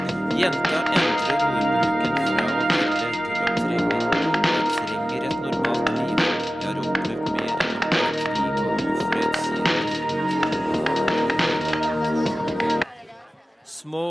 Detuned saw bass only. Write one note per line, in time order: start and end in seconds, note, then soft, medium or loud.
0.09 1.38 D#1 medium
1.40 1.81 C#2 loud
1.83 3.12 D#1 loud
3.13 3.55 F#1 loud
3.57 4.17 A#1 loud
4.17 4.42 A1 loud
4.44 5.29 D#1 medium
5.31 6.60 D#1 loud
6.61 7.03 F#1 loud
7.05 8.34 D#1 loud
8.35 8.77 C#2 loud
8.79 10.07 D#1 loud
10.09 10.51 F#1 loud
10.52 10.94 D#1 loud
10.96 11.59 D#1 loud
11.61 12.25 D#2 loud
12.26 12.85 D#1 medium